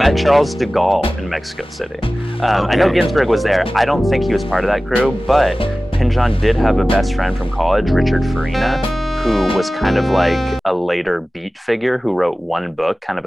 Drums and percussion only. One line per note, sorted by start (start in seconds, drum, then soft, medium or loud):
0.04 brush sweep soft
0.04 snare soft
1.03 brush sweep soft
1.03 snare soft
1.03 hi-hat pedal soft
2.02 brush sweep soft
2.02 snare soft
3.01 brush sweep soft
3.01 snare soft
3.01 hi-hat pedal soft
3.65 snare soft
3.98 brush sweep soft
4.95 brush sweep soft
4.95 snare soft
4.95 hi-hat pedal soft
5.60 snare soft
5.92 brush sweep soft
5.92 snare soft
6.89 brush sweep soft
6.89 snare soft
6.89 hi-hat pedal soft
7.85 brush sweep soft
8.83 brush sweep soft
8.83 snare soft
8.83 hi-hat pedal soft
9.49 snare soft
9.81 brush sweep soft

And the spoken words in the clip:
met Charles de Gaulle in Mexico City. Um, I know Ginsberg was there. I don't think he was part of that crew, but Pynchon did have a best friend from college, Richard Farina, who was kind of like a later beat figure who wrote one book kind of